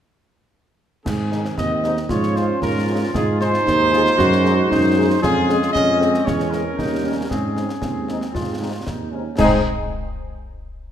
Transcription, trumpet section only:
1.05 G#4
1.57 D#5
2.09 C#5
2.37 C5
2.62 A#4
3.14 G#4
3.40 C5
5.22 G#4
5.73 D#5
6.25 C#5
6.51 A#4
7.29 G#4
9.37 G#4

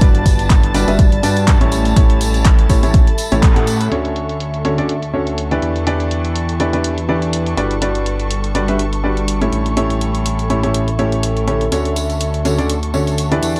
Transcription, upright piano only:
0.01 G3 D4 F#4 G4 B4 D5
0.74 G3 D4 F#4 G4 B4 D5
0.88 G3 D4 F#4 G4 B4 E5
1.23 G3 D4 F#4 G4 B4 D5
1.61 A2 C#4 E4 G4 A4 C#5
1.96 A2 C#4 E4 G4 A4 C#5
2.70 A2 C#4 E4 G4 A4 C#5
2.83 A2 C#4 E4 G4 A4 C#5
3.32 A2 C#4 E4 G4 A4 C#5
3.56 A2 C#4 E4 G4 A4 F#5
3.92 D3 C#4 D4 F#4 A4 C#5
4.65 D3 C#4 D4 F#4 A4 C#5
4.78 D3 C#4 D4 F#4 A4 D5
5.14 D3 C#4 D4 F#4 A4 C#5
5.51 E3 D4 E4 G4 B4 D5
5.87 E3 D4 E4 G4 B4 D5
6.60 E3 D4 E4 G4 B4 D5
6.73 E3 D4 E4 G4 B4 D5
7.09 E3 D4 E4 G4 B4 D5
7.57 G3 D4 F#4 G4 B4 D5
7.82 G3 D4 F#4 G4 B4 D5
8.55 G3 D4 F#4 G4 B4 D5
8.68 G3 D4 F#4 G4 B4 E5
9.04 G3 D4 F#4 G4 B4 D5
9.41 A2 C#4 E4 G4 A4 C#5
9.77 A2 C#4 E4 G4 A4 C#5
10.50 A2 C#4 E4 G4 A4 C#5
10.63 A2 C#4 E4 G4 A4 C#5
10.99 A2 C#4 E4 G4 A4 C#5
11.48 D3 C#4 E4 G4 A4 C#5
11.72 D3 C#4 D4 F#4 A4 C#5
12.45 D3 C#4 D4 F#4 A4 C#5
12.58 D3 C#4 D4 F#4 A4 D5
12.94 D3 C#4 D4 F#4 A4 C#5
13.32 E3 D4 E4 G4 B4 D5

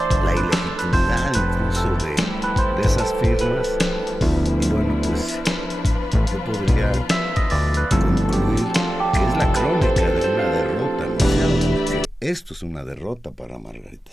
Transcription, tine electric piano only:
Already playing: E3 A3 D4 C5 D5 E5
0.37 B4
0.52 A4
0.78 B4
0.93 C5
1.35 B4
1.76 A4
2.17 G3 A3 E4
2.44 B4
2.58 C5
3.00 A4
3.41 B4
4.22 F3 B3 E4
7.11 E5
7.36 D#5
7.51 D5
7.77 B4
7.92 F3 A3 C4 E4 A4
8.29 F#4
8.33 G4
8.75 F4
9.00 G4
9.16 F3 A3 C4 E4
9.41 A4
9.56 B4
9.82 C5
9.98 A4
10.24 C5
10.39 F5
11.19 E3 A3 D4
11.23 G4 B4

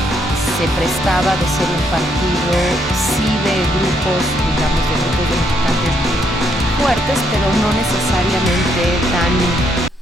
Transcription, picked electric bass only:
0.11 G2
0.30 G1
0.50 G1
0.67 C#2
0.87 D2
1.04 D2
1.24 D2
1.41 D2
1.61 D3
1.78 D2
1.99 D2
2.16 D2
2.36 D2
2.53 D2
2.72 D2
2.89 F#2
3.10 D2
3.28 D2
3.46 D2
3.64 D2
3.83 D2
4.01 D2
4.20 D2
4.39 D2
4.57 D2
4.76 A1
4.95 B2
5.13 G#1
5.31 A1
5.49 A1
5.68 A1
5.86 C#2
6.07 A1
6.23 A1
6.42 A1
6.60 A1
6.78 D2
6.98 D2
7.16 D2
7.34 D2
7.54 D2
7.72 A1
7.90 B2
8.10 A2
8.29 A2
8.47 E1
8.84 E1
9.21 E1
9.39 E1
9.58 E1
9.75 E1

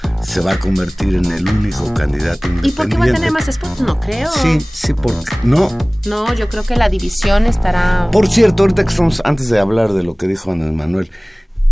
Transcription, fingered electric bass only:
0.04 A1
0.28 A1
1.00 E2
1.13 D2
1.24 E2
1.38 muted fingered electric bass stroke
1.48 B1
1.72 C2
1.85 A#2
1.96 C2
2.19 C2
2.92 F2
3.05 D2
3.16 F2
3.29 muted fingered electric bass stroke
3.40 C2
3.64 F2
3.77 D2
3.88 A1
4.11 A1
4.84 E2
4.97 D2
5.08 E2
5.22 muted fingered electric bass stroke
5.32 B1
5.56 C2
5.70 A#2
7.48 A1

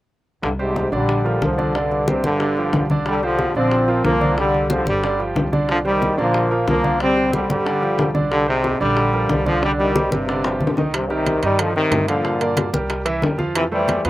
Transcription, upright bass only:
0.43 C2
0.92 A#1
1.42 C2
2.24 G1
2.73 C2
3.55 A#1
4.04 C2
4.86 G1
5.35 C2
6.18 A#1
6.67 C2
7.49 G1
7.98 C2
8.81 A#1
9.29 C2
10.11 G1
10.60 C2
11.43 G2
11.91 G2
12.73 C2
13.23 F2
14.05 F2

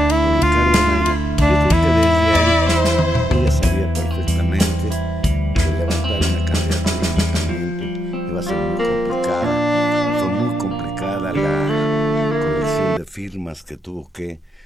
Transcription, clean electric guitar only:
Already playing: D3 E4
0.10 A3
0.74 A3
1.06 E4
1.39 A3
1.71 E3 E4
2.02 C4
2.34 E4
2.67 C4
2.98 E4
3.31 C4
3.63 E3 E4
3.95 A#3
4.11 C4
4.27 G3
4.59 C4
4.91 E4
5.23 G3
5.55 E3 E4
5.88 A#3
6.04 C4
6.20 G3
6.52 C4
6.85 E4
7.16 G3
7.49 F3
7.81 G3
8.13 C4
8.46 F4
8.79 C4
9.10 F4
9.42 A#2
9.75 F3
10.07 A#3
10.40 D4
10.71 A#3
11.02 D4
11.35 D3
11.67 F3
12.31 E4
12.64 A3

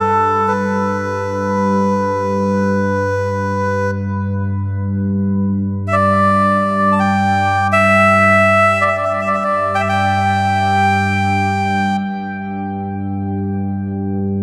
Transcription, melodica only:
Already playing: A4
0.48 B4
5.88 E5
5.93 D5
6.92 A5
6.99 G5
7.72 E5
8.81 D5
8.88 E5
8.97 D5
9.04 E5
9.13 D5
9.21 E5
9.27 D5
9.34 E5
9.44 D5
9.75 G5
9.80 E5
9.89 G5

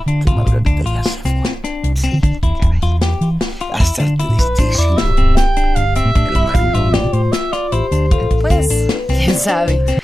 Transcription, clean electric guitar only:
0.08 D4
0.27 F4
0.66 D4
0.86 F4
1.25 C4
1.64 D4
2.04 C4
2.23 D4
2.43 E4
2.83 F4
3.02 G4
3.61 F4
3.81 E4
4.00 D4
4.19 E4
4.59 D4
4.78 E4
5.18 C4
5.57 D4
5.96 C4
6.16 D4
6.36 E4
6.75 F4
6.94 G4
7.53 F4
7.72 E4
7.92 D4
8.12 F4
8.51 C4
8.71 D4
9.10 C4
9.49 D4
9.88 C4

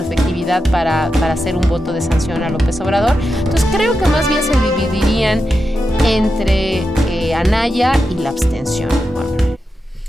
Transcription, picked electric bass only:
0.07 E1
0.18 G1
0.91 A1
1.28 G1
1.39 E1
1.52 D#1
1.63 E1
2.01 E1
2.12 G1
2.86 E1
3.22 B1
3.32 C2
3.45 C#2
3.57 D2
3.94 C2
4.06 D2
4.79 E2
5.16 D2
5.27 A1
5.40 G#1
5.51 A1
5.89 C2
6.00 A1
6.73 E2
6.97 A2
7.22 E1
7.35 D#1
7.46 E1
7.83 E1
7.94 G1
8.67 A1
9.04 G1
9.16 E1
9.28 D#1
9.39 E1

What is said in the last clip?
efectividad para, para hacer un voto de sanción a López Obrador. Entonces creo que más bien se dividirían entre eh, Anaya y la abstención, Juan Manuel.